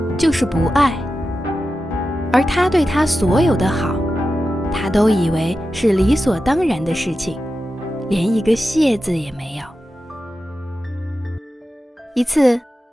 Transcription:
Already playing: synth drone F2, harp F2 C4, trombone section C3 A3, viola section C4, french horn section C4 F4, violin section A4 F5, glass harmonica A4 C5 F5
0.09 harp F3, taiko mid
0.33 taiko low
0.55 double bass section E1, harp E2, cello section E2, synth drone E2, trombone section B2 G3, french horn section D4 E4, glass harmonica G4 D5 E5, taiko
1.00 harp E3
1.24 taiko
1.45 harp E3, viola section D4, violin section G4 G5
1.91 harp E2, taiko
2.36 harp E2, viola section D4, violin section G4 G5
2.82 harp E3
3.27 double bass section E1, harp E2, cello section E2, taiko
3.73 harp E3
3.96 taiko
4.18 harp E3, viola section D4, violin section G4 G5
4.64 harp E2, taiko
5.08 harp E2, viola section D4, violin section G4 G5
5.55 harp E3
5.99 double bass section C2, cello section C2, synth drone C2, trombone section C3 G3, harp C3, french horn section C4 E4, glass harmonica G4 C5 E5, taiko
6.45 harp C4
6.91 viola section C4, harp C4, violin section G4 E5
7.37 harp C3
7.82 harp C3, viola section C4, violin section G4 E5
8.28 harp C4
8.73 synth drone F2

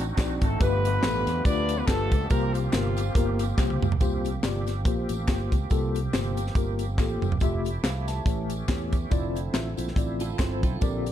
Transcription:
Already playing: fingered electric bass A1, tonewheel organ C4 D4 D#4 F#4
0.17 fingered electric bass A#1, tine electric piano C4 D#4 F#4 D5, kick, snare, clap, closed hi-hat, tambourine
0.42 fingered electric bass G#1, horn section A3 A4, kick, closed hi-hat, tambourine
0.60 fingered electric bass G1, tine electric piano G2 A3 F4 G4 B4, tonewheel organ F3 A3 B3 G4, horn section B3 D4 F4 B4, kick, closed hi-hat, tambourine
0.85 closed hi-hat, tambourine
1.03 fingered electric bass A1, tine electric piano A3 F4 G4 A4, snare, clap, closed hi-hat, tambourine
1.26 fingered electric bass E2, snare, closed hi-hat, tambourine
1.45 fingered electric bass D2, tine electric piano A3 F4 G4 B4, horn section D4 F4 B4 D5, kick, closed hi-hat, tambourine
1.69 closed hi-hat, tambourine
1.77 horn section B3 B4
1.87 fingered electric bass G1, horn section A3 D4 F4 A4, tine electric piano A3 F4 G4 B4, kick, snare, clap, closed hi-hat, tambourine
2.12 fingered electric bass C#2, kick, closed hi-hat, tambourine
2.29 fingered electric bass C2, tine electric piano C3 A#3 F4 G4 C5, horn section A#3 F4 G4 A#4, tonewheel organ A#3 C4, kick, closed hi-hat, tambourine
2.53 horn section F3 A#3 F4, closed hi-hat, tambourine
2.72 fingered electric bass G1, tine electric piano A#3 F4 G4 A#4, snare, clap, closed hi-hat, tambourine
2.97 closed hi-hat, tambourine
3.15 fingered electric bass G1, tine electric piano A#3 F4 G4 A#4, kick, closed hi-hat, tambourine
3.39 closed hi-hat, tambourine
3.57 fingered electric bass C2, tine electric piano A#3 F4 G4 C5, kick, snare, clap, tambourine
3.70 high tom
3.82 fingered electric bass C#2, mid tom, tambourine
3.92 floor tom
4.00 fingered electric bass C2, tine electric piano C3 A#3 F4 G4 C5, tonewheel organ F3 A#3 C4 G4, kick, closed hi-hat, tambourine
4.25 closed hi-hat, tambourine
4.43 fingered electric bass G1, tine electric piano A#3 F4 G4 D5, snare, clap, closed hi-hat, tambourine
4.67 snare, closed hi-hat, tambourine
4.85 fingered electric bass A#1, tine electric piano A#3 F4 G4 C5, kick, closed hi-hat, tambourine
5.09 fingered electric bass A1, closed hi-hat, tambourine
5.28 fingered electric bass G1, tine electric piano A#3 F4 G4 C5, kick, snare, clap, closed hi-hat, tambourine
5.52 fingered electric bass C#2, kick, closed hi-hat, tambourine
5.70 fingered electric bass C2, tine electric piano C3 A#3 F4 G4 A4, kick, closed hi-hat, tambourine
5.95 closed hi-hat, tambourine
6.13 fingered electric bass G1, tine electric piano A#3 F4 G4 C5, snare, clap, closed hi-hat, tambourine
6.37 closed hi-hat, tambourine
6.47 snare
6.55 fingered electric bass G1, tine electric piano A#3 F4 G4 A#4, kick, closed hi-hat, tambourine
6.79 closed hi-hat, tambourine
6.98 fingered electric bass A1, tine electric piano A#3 F4 G4 A4, kick, snare, clap, tambourine
7.22 fingered electric bass F#1, mid tom, tambourine
7.32 floor tom
7.40 fingered electric bass F1, tonewheel organ F3 A3 E4 G4, tine electric piano A3 F4 G4 E5, kick, closed hi-hat, tambourine
7.65 closed hi-hat, tambourine
7.83 fingered electric bass C2, tine electric piano C5 F5, snare, clap, closed hi-hat, tambourine
8.08 tine electric piano E5 A5, snare, closed hi-hat, tambourine
8.25 fingered electric bass A1, tine electric piano A2 A3 E4 G4 C#5, tonewheel organ E3 C#4, kick, closed hi-hat, tambourine
8.50 closed hi-hat, tambourine
8.68 fingered electric bass E2, tine electric piano A3 E4 G4 C#5, kick, snare, clap, closed hi-hat, tambourine
8.93 kick, closed hi-hat, tambourine
9.10 fingered electric bass F1, tonewheel organ D3 F3 C4 E4, tine electric piano C4 E4 F4 D5, kick, closed hi-hat, tambourine
9.35 closed hi-hat, tambourine
9.53 fingered electric bass A1, tine electric piano C4 E4 F4 E5, snare, clap, closed hi-hat, tambourine
9.77 fingered electric bass A#1, tine electric piano C4 E4 F4 C5, closed hi-hat, tambourine
9.88 snare
9.96 fingered electric bass A1, tine electric piano C4 E4 F4 D5, kick, closed hi-hat, tambourine
10.20 clean electric guitar F4 A4, closed hi-hat, tambourine
10.39 fingered electric bass G1, tine electric piano C4 E4 F4 C5, clean electric guitar A4 C5, kick, snare, clap, closed hi-hat, tambourine
10.63 fingered electric bass B1, clean electric guitar F4 A4, kick, closed hi-hat, tambourine
10.80 fingered electric bass A#1, tine electric piano A#2 C4 G4 A#4 D5, tonewheel organ A#3 G4, kick, closed hi-hat, tambourine
11.06 closed hi-hat, tambourine

